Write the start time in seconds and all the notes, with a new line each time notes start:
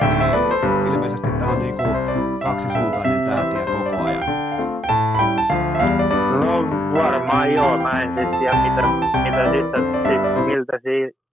0.01 D1 D2 E5 G5
0.20 C5 E5
0.33 F3 A3 B3 B4 D5
0.51 A4 C5
0.62 G1 G2 G4 B4
0.94 D3 G3 D4
1.24 D1 D2
1.42 B4
1.48 C5
1.55 D3 G3 D4
1.79 E5
1.85 C2
1.94 C5
2.08 D5
2.15 C3 G3 E4
2.41 E5
2.45 G2 F5
2.70 G5
2.75 D3 B3 G#4 E5
2.93 F5
3.04 C3 E5
3.32 D5
3.37 E3 C4 G4 E5
3.55 C5
3.67 G2 C5
3.86 D5
3.93 E5
3.98 E3 C4 G4
4.07 F5
4.22 G5
4.28 D3
4.52 F5
4.58 A3 C4 F4
4.84 G5
4.89 A2 A5
5.15 B5
5.19 G3 C#4 E4 G5
5.38 A5
5.50 D2 F3 F5
5.75 E5
5.80 E2 G3 F5
5.99 D5
6.11 G2 B3 D5
6.41 F2 A3
6.71 G2
6.95 E5
7.01 F3 B3 G4
7.27 F5
7.31 C3 G5
7.57 A5
7.63 E3 C4 G4 F5
7.80 G5
7.92 F2
8.17 F5
8.24 F3 C4 A4
8.33 A5
8.48 G5
8.52 C2 A5
8.79 B5
8.84 E3 C4 G4 G5
9.02 A5
9.14 C2 G5
9.33 E5
9.45 E3 C4 A#4 D5
9.76 F2 D3 C4 A4 C5
9.94 D5
10.05 G2 D3 B3 G4 E5
10.24 D5
10.36 C3 E4 C5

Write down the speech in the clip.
Niin ilmeisesti tämä on niin kuin kaksisuuntainen tämä tie koko ajan. No varmaan joo. Mä en siis tiedä, mitä, mitä sistä, si, miltä si,